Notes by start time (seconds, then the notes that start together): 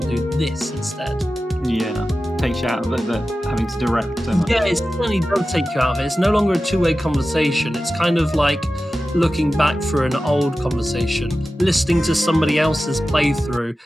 Already playing: D#3 C4 F#4 G#4 D#5
0.02 D#2 A#4, closed hi-hat
0.17 closed hi-hat
0.32 D#2, closed hi-hat
0.47 closed hi-hat
0.61 G#4, snare, closed hi-hat
0.76 G#2, closed hi-hat
0.91 closed hi-hat
1.06 C2, closed hi-hat
1.21 F#4, kick, closed hi-hat
1.36 closed hi-hat
1.50 D#2, kick, closed hi-hat
1.65 closed hi-hat
1.80 F#4, snare, closed hi-hat
1.95 G#1, closed hi-hat
2.09 D#2 C4 F#4 G#4 D#5, kick, closed hi-hat
2.24 E2, closed hi-hat
2.38 F1 C4 F4 G#4 C5 F5, kick, closed hi-hat
2.54 closed hi-hat
2.69 closed hi-hat
2.84 F2 A#4, closed hi-hat
2.98 G#4, snare, closed hi-hat
3.13 A#1, closed hi-hat
3.28 G#4, closed hi-hat
3.43 G#1, closed hi-hat
3.58 C2, kick, closed hi-hat
3.72 closed hi-hat
3.87 C2, kick, closed hi-hat
4.02 closed hi-hat
4.17 F1, snare, closed hi-hat
4.33 closed hi-hat
4.46 D#2 D#3 A#3 F4 F#4 A#4 D#5, kick, closed hi-hat
4.62 closed hi-hat
4.77 D#2 C5, closed hi-hat
4.92 closed hi-hat
5.07 D#2, closed hi-hat
5.22 A#4, closed hi-hat
5.36 F#5, snare, closed hi-hat
5.51 F#2, closed hi-hat
5.66 F5, closed hi-hat
5.81 C#2, closed hi-hat
5.95 closed hi-hat
6.10 closed hi-hat
6.24 D#2, kick, closed hi-hat
6.39 closed hi-hat
6.55 C#5, snare, closed hi-hat
6.70 G#1, closed hi-hat
6.84 C#2 C5, closed hi-hat
6.99 D2, closed hi-hat
7.14 D#2 D#3 A#3 D#4 G4 A#4 C#5, kick, closed hi-hat
7.30 closed hi-hat
7.45 closed hi-hat
7.59 D#3, closed hi-hat
7.74 F5, snare, closed hi-hat
7.89 G2, closed hi-hat
8.04 D#5, closed hi-hat
8.19 D#2, closed hi-hat
8.34 G2 C#5, kick, closed hi-hat
8.49 closed hi-hat
8.63 G2, kick, closed hi-hat
8.78 closed hi-hat
8.93 C#2 C5, snare, closed hi-hat
9.08 closed hi-hat
9.22 D#2 D#3 G#3 D#4 F#4 A#4 C5, kick, closed hi-hat
9.38 closed hi-hat
9.52 D#2 G#4, closed hi-hat
9.67 closed hi-hat
9.83 D#2, closed hi-hat
9.97 closed hi-hat
10.11 F#4, snare, closed hi-hat
10.27 G#2, closed hi-hat
10.41 closed hi-hat
10.57 C2, closed hi-hat
10.70 C#2 C#3 G#3 D#4 F4 C#5, kick, closed hi-hat
10.86 F1, closed hi-hat
11.01 kick, closed hi-hat
11.16 G#1, closed hi-hat
11.30 C#2, closed hi-hat, high tom
11.46 closed hi-hat
11.60 D#2, closed hi-hat, mid tom
11.75 C#2, closed hi-hat, floor tom
11.89 F1 D#3 G#3 D#4 F4 C5, kick, closed hi-hat, crash
12.05 closed hi-hat
12.20 C5, closed hi-hat
12.35 F2, closed hi-hat
12.49 A#4, snare, closed hi-hat
12.64 A#1, closed hi-hat
12.79 closed hi-hat
12.94 G#1, closed hi-hat
13.08 C2 G#4, kick, closed hi-hat
13.24 closed hi-hat
13.38 C2, kick, closed hi-hat
13.53 closed hi-hat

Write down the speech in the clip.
do this instead. Yeah. Takes you out of it, but having to direct so much. Yeah, it certainly does take you out of it. It's no longer a two way conversation. It's kind of like looking back through an old conversation, listening to somebody else's playthrough